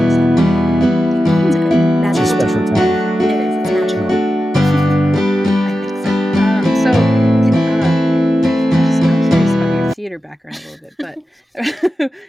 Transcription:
Already playing: E2 B2 E3 G3 B3 E4
0.37 E2 B2 E3 G3 B3 E4
0.81 E3 G3 B3 E4
1.25 E3 G3 B3 E4
1.71 E3 G3 B3 E4
2.15 F#3 A3 D4 F#4
2.75 F#3 A3 D4 F#4
3.20 A3 D4 F#4
3.64 F#3 A3 D4 F#4
4.09 A3 D4 F#4
4.54 G2 D3 G3 B3 D4 G4
5.14 G3 B3 D4 G4
5.44 G3 B3 D4 G4
6.04 G3 B3 D4 G4
6.33 G3 B3 D4 G4
6.63 E3 A3 C4 E4
6.93 A2 E3 A3 C4 E4
7.52 E3 A3 C4 E4
7.81 E3 A3 C4 E4
8.43 E3 A3 C4 E4
8.71 E3 A3 C4 E4
9.01 E3 A3 C4
9.05 E4
9.31 E2 B2 E3 G3 B3 E4

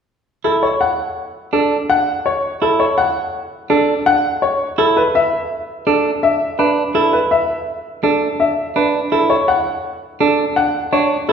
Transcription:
0.44 E4 A4
0.63 C#5
0.81 F#5
1.53 D4 A4
1.90 F#5
2.26 C#5
2.62 E4 A4
2.80 C#5
2.98 F#5
3.70 D4 A4
4.06 F#5
4.42 C#5
4.78 E4 A4
4.97 B4
5.15 E5
5.87 D4 A4
6.23 E5
6.59 D4 B4
6.95 E4 A4
7.13 B4
7.31 E5
8.03 D4 A4
8.40 E5
8.76 D4 B4
9.12 E4 A4
9.30 C#5
9.48 F#5
10.20 D4 A4
10.56 F#5
10.92 D4 C#5
11.29 A4

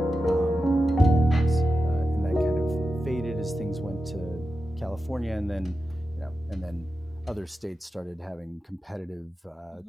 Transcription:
Already playing: D#2 F#3 C#4 F4 A#4 B4 C#5
0.24 A#4
0.63 C#4
0.97 D#2 A#2 F#5
2.32 F#4 A#4 D#5

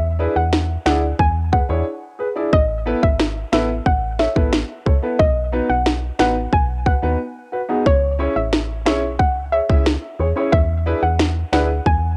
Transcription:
Already playing: E2
0.19 D4 E4 G#4 B4
0.36 E2 F#5
0.53 snare
0.86 D2 D4 E4 G#4 D5 F#5, snare
1.19 E2 G#5, kick
1.52 G#4 B4 F#5, kick
1.69 E2 D4 E4 G#4 C#5
2.19 G#4 B4
2.36 D4 E4 G#4 D5
2.53 A1 D#5, kick
2.86 B3 E4 A4 B4
3.03 G#1 E5, kick
3.19 cross-stick, snare
3.52 A1 B3 E4 A4 B4 E5, snare
3.86 A1 F#5, kick
4.19 A4 C#5 E5, snare
4.36 A1 B3 E4 A4 B4, kick
4.53 snare
4.86 C#2 A4 C#5, kick
5.02 B3 E4 A4 B4
5.19 B1 D#5, kick
5.52 B3 D#4 F#4 B4
5.70 B1 F#5
5.86 snare
6.19 A1 B3 D#4 F#4 B4 F#5, snare
6.53 B1 G#5, kick
6.86 F#4 B4 F#5, kick
7.02 D#2 B3 D#4 F#4 B4
7.52 F#4 B4
7.69 B3 D#4 F#4 G#4
7.86 C#2 C#5, kick
8.19 C#4 E4 G#4 C#5
8.36 A1 E5
8.53 snare
8.85 B1 C#4 E4 G#4 C#5 E5, snare
9.19 C#2 F#5, kick
9.52 G#4 C#5 E5
9.69 C#2 C#4 E4 G#4 E5, kick
9.86 snare
10.19 E2 G#4 C#5
10.36 C#4 E4 G#4 C#5
10.52 E2 E5, kick
10.86 D4 E4 G#4 B4
11.03 E2 F#5
11.19 snare
11.52 D2 D4 E4 G#4 B4 F#5, snare
11.86 E2 G#5, kick

